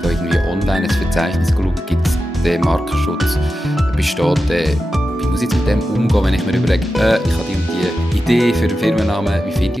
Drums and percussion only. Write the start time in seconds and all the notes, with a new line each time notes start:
0.04 open hi-hat
0.33 kick, closed hi-hat
0.61 closed hi-hat
0.90 kick, snare, clap, closed hi-hat
1.19 closed hi-hat
1.48 kick, closed hi-hat
1.77 closed hi-hat
2.06 kick, snare, clap, closed hi-hat
2.34 open hi-hat
2.63 kick, closed hi-hat
2.92 closed hi-hat
3.21 kick, snare, clap, closed hi-hat
3.50 closed hi-hat
3.79 kick, closed hi-hat
4.08 closed hi-hat
4.36 kick, snare, clap, closed hi-hat
4.65 open hi-hat
4.94 kick, closed hi-hat
5.23 closed hi-hat
5.52 kick, snare, clap, closed hi-hat
5.81 open hi-hat
6.09 kick, snare, closed hi-hat
6.24 snare
6.38 snare, closed hi-hat
6.53 snare
6.67 kick, snare, closed hi-hat
6.82 snare
6.96 snare, open hi-hat
7.11 snare
7.25 kick, closed hi-hat
7.54 closed hi-hat
7.83 snare, closed hi-hat
8.12 kick, closed hi-hat
8.40 closed hi-hat
8.69 closed hi-hat
8.98 snare, closed hi-hat
9.27 closed hi-hat
9.56 kick, closed hi-hat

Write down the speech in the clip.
da irgendwie online ein Verzeichnis schauen? Gibt es den Markenschutz? Besteht der? Wie muss ich jetzt mit dem umgehen, wenn ich mir überlege, äh, ich habe die und die Idee für einen Firmennamen, wie finde